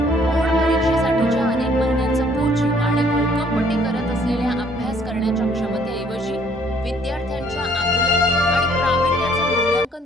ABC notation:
X:1
M:3/4
L:1/8
Q:1/4=73
K:F
V:1 name="Violin section"
a a2 a2 a | z f2 f f f | z e2 e2 e | f'3 c' d'2 |]
V:2 name="Violin section"
[Ac] [Ac]2 [Ac]2 [Ac] | z [Bd]2 [Bd] [^Gd] [Gd] | z [Gc]2 [Gc]2 [Gc] | f3 c d2 |]
V:3 name="Viola section"
E3 B, C2 | D3 A, =B,2 | A,2 G,2 z2 | A2 d c A B |]
V:4 name="Cello section"
E3 B, C2 | D3 A, =B,2 | A,2 G,2 z2 | F,,6 |]
V:5 name="Double bass section" clef=bass
C,,2 C,,2 C,,2 | B,,,2 B,,,2 =B,,,2 | C,,2 C,,2 C,,2 | F,,,6 |]